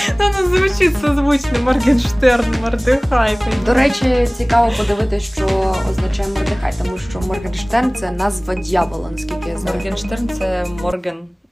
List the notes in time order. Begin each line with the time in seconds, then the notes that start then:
0.08 A#3, kick, tambourine, shaker
0.20 A#1 G#4, snare
0.32 open hi-hat, tambourine, shaker
0.45 A#1, closed hi-hat, shaker
0.57 kick, snare, tambourine, shaker
0.70 G#3
0.82 A#1, open hi-hat, tambourine, shaker
0.95 G#3, shaker
1.06 A#1, kick, tambourine, shaker
1.31 open hi-hat, tambourine, shaker
1.44 A#1 D#4, shaker
1.55 G#4, kick, snare, tambourine, shaker
1.68 G#3, open hi-hat
1.80 A#1 A#4, open hi-hat, tambourine, shaker
1.93 percussion blips, shaker
2.04 G#3, kick, tambourine, shaker
2.17 E1, percussion blips
2.29 open hi-hat, tambourine, shaker
2.42 A#1 D#4, closed hi-hat, shaker
2.54 A#3, kick, snare, tambourine, shaker
2.79 A#1, open hi-hat, tambourine, shaker
2.91 A#4, shaker
3.03 A#1, kick, tambourine, shaker
3.27 G#3, open hi-hat, tambourine, shaker
3.40 A#1 G#4, shaker
3.52 G#3, kick, snare, tambourine, shaker
3.65 G#3, snare
3.77 G#1 G#3, open hi-hat, tambourine, shaker
3.89 G#4, percussion blips, shaker
4.01 A#3, kick, tambourine, shaker
4.14 A#1 G#4, snare
4.26 open hi-hat, tambourine, shaker
4.39 A#1, closed hi-hat, shaker
4.50 kick, snare, tambourine, shaker
4.63 G#3
4.75 A#1, open hi-hat, tambourine, shaker
4.88 G#3, shaker
5.00 A#1, kick, tambourine, shaker
5.24 open hi-hat, tambourine, shaker
5.37 A#1 D#4, shaker
5.49 G#4, kick, snare, tambourine, shaker
5.62 G#3, open hi-hat
5.73 A#1 A#4, open hi-hat, tambourine, shaker
5.86 percussion blips, shaker
5.98 G#3, kick, snare, tambourine, shaker
6.11 E1, snare, percussion blips
6.23 open hi-hat, tambourine, shaker
6.35 A#1 D#4, snare, tambourine, shaker
6.47 A#3, kick, snare, shaker
6.60 tambourine
6.72 A#1, open hi-hat, tambourine, shaker
6.84 A#4, percussion blips, shaker
6.96 G#1 G#3 D#4 A#4, impact, claves, shaker
7.21 G#3, shaker
7.34 G#4, claves, shaker
7.46 G#3, shaker
7.58 G#3, claves
7.70 G#3, shaker
7.83 G#4, percussion blips, shaker
7.95 A#3, claves, shaker
8.08 G#4
8.19 claves, shaker
8.32 shaker
8.45 shaker
8.57 G#3, claves
8.68 shaker
8.81 G#3, percussion blips, claves, shaker
8.93 shaker
9.18 claves, shaker
9.30 D#4, shaker
9.42 G#4, claves, shaker
9.55 G#3
9.67 B4, shaker
9.80 percussion blips, claves, shaker
9.91 G#3, shaker
10.04 percussion blips, claves
10.17 shaker
10.29 D#4, shaker
10.40 B3, claves, shaker
10.65 claves, shaker
10.78 B4, shaker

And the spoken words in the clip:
ну, воно звучить созвучно Моргенштерн, Мордыхай, До понимаєш? речі, цікаво подивитися, що означає Мордихай, тому що Моргенштерн це назва дьявола, наскільки я знаю. Моргенштерн це Морген